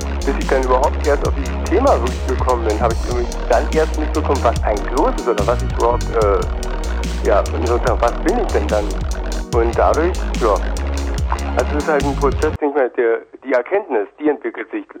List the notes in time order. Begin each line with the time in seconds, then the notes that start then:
Already playing: F3 G#3 C#4 F4 G#4 A#4 F5
0.01 C#2, closed hi-hat
0.11 cross-stick
0.22 G#1, open hi-hat
0.42 snare, closed hi-hat
0.63 closed hi-hat
0.71 D#5, cross-stick
0.84 C#2, closed hi-hat
1.04 cross-stick, open hi-hat
1.25 C#2, kick, closed hi-hat
1.46 closed hi-hat
1.66 C#2, closed hi-hat
1.77 cross-stick
1.87 C#2, open hi-hat
2.08 snare, closed hi-hat, swell
2.18 C#2
2.29 cross-stick, closed hi-hat
2.39 kick
2.49 closed hi-hat
2.70 cross-stick, open hi-hat
2.80 C#2
2.91 D#1 F#3 A#3 D#4 A#4, kick, closed hi-hat, crash
3.11 kick, closed hi-hat
3.21 F#4
3.32 D#1, closed hi-hat
3.42 cross-stick
3.53 A#1, open hi-hat
3.73 snare, closed hi-hat
3.80 F#5
3.94 closed hi-hat
4.05 cross-stick
4.15 D#2, closed hi-hat
4.35 cross-stick, open hi-hat
4.56 D#1, kick, closed hi-hat
4.77 closed hi-hat
4.97 D#1, closed hi-hat
5.08 cross-stick
5.18 open hi-hat
5.39 C#2, snare, closed hi-hat
5.49 A#1
5.60 closed hi-hat
5.70 F#1, kick
5.80 closed hi-hat
5.91 F#1
6.01 cross-stick, open hi-hat
6.11 F#1
6.22 D#1, kick, closed hi-hat
6.42 kick, closed hi-hat
6.63 D#1, closed hi-hat
6.74 cross-stick
6.84 A#1, open hi-hat
7.04 snare, closed hi-hat
7.25 closed hi-hat
7.36 cross-stick
7.46 D#2, closed hi-hat
7.66 cross-stick, open hi-hat
7.87 D#1, kick, closed hi-hat
8.08 closed hi-hat
8.28 D#1, closed hi-hat
8.39 cross-stick
8.49 C#2, open hi-hat
8.70 snare, closed hi-hat
8.80 F#1
8.91 closed hi-hat
9.01 kick
9.11 closed hi-hat
9.32 cross-stick, open hi-hat
9.53 C#2 F3 G#3 C#4 G#4, kick, closed hi-hat
9.63 F4
9.73 kick, closed hi-hat
9.94 C#2, closed hi-hat
10.04 F5, cross-stick
10.15 G#1 G#4, open hi-hat
10.35 snare, closed hi-hat
10.56 closed hi-hat
10.67 cross-stick
10.77 C#2, closed hi-hat
10.97 cross-stick, open hi-hat
11.18 C#2, kick, closed hi-hat
11.39 closed hi-hat
11.59 C#2, closed hi-hat
11.70 cross-stick
11.80 open hi-hat
12.01 B1, snare, closed hi-hat
12.11 G#1
12.22 closed hi-hat
12.32 F2, kick
12.42 closed hi-hat